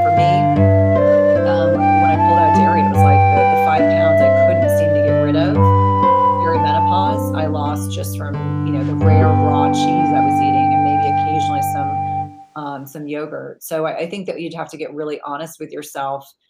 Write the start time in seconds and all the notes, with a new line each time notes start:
Already playing: G2 F4 F5
0.17 D3
0.56 G2 E5
0.95 C5 D5
1.35 E4 C5
1.75 D4 G5
2.14 E4 A5
2.54 G3
2.94 G2 G5
3.37 B4
3.77 D4 E5
4.20 C4
4.62 D4 D5
5.08 D3
5.55 G2 B5
6.03 C5
6.55 D4 A5
7.06 C4
7.66 D4
8.34 D3
9.01 G2 G5
9.06 D3
9.11 B3
9.15 D4
9.21 G4
9.26 B4